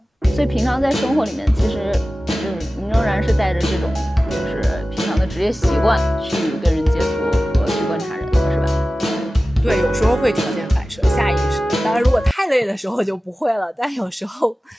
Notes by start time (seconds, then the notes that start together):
0.22 C#2 D#3 G#3 C#4, kick, closed hi-hat
0.26 F#4 B4
0.58 closed hi-hat
0.79 D#2
0.91 snare, closed hi-hat
1.26 closed hi-hat
1.47 C#2, kick
1.57 D#2 D#3 G#3 C#4, kick, closed hi-hat
1.61 F#4 A#4
1.93 A#1, kick, closed hi-hat
2.27 D#2, snare, closed hi-hat
2.60 B1, closed hi-hat
2.91 C#2 D#3 G#3 C#4 F#4, kick, closed hi-hat
2.97 B4
3.28 kick, closed hi-hat
3.60 snare, closed hi-hat
3.83 E5
3.95 G#5, closed hi-hat
4.17 E5, kick
4.26 F#1 D#3 G#3 C#4
4.30 F#4 B4, closed hi-hat
4.63 G#1, kick, closed hi-hat
4.97 snare, closed hi-hat
5.17 kick
5.30 B1, closed hi-hat
5.62 C#2 E3 G#3 C#4 E4 F#4 A#4, kick, closed hi-hat
5.71 B4
5.97 closed hi-hat
6.30 snare, closed hi-hat
6.65 D#2 A#4, kick, closed hi-hat
6.87 kick
6.97 D#2 D#3 G#3 C#4 F#4 A#4, closed hi-hat
7.32 D#3 G#3 C#4 F#4 A#4, kick, closed hi-hat
7.55 C#2, kick
7.66 G#4, snare, closed hi-hat
8.00 F#4, closed hi-hat
8.21 B1
8.32 C#2 E3 G#3 C#4 E4 F#4 B4, kick, closed hi-hat
8.67 closed hi-hat
9.00 snare, closed hi-hat
9.35 C#2, kick, closed hi-hat
9.56 kick
9.67 F#1 D#3 G#3 C#4 F#4 B4, closed hi-hat
10.01 D#3 G#3 C#4 F#4 G#4, kick, closed hi-hat
10.24 E1
10.36 snare, closed hi-hat
10.70 F#1, kick, closed hi-hat
11.02 C#2 D#3 G#3 C#4 F#4 G#4 A#4, kick, closed hi-hat
11.11 B4
11.37 closed hi-hat
11.70 B4, snare, closed hi-hat
12.01 C5, closed hi-hat
12.05 D#2 C#5, kick
12.26 kick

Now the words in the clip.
所以平常在生活里面，其实嗯就是您仍然是带着这种就是平常的职业习惯去跟人接触和去观察人的，是吧？嗯，对，有时候会条件反射，下意识的。当然，如果太累的时候就不会了，但有时候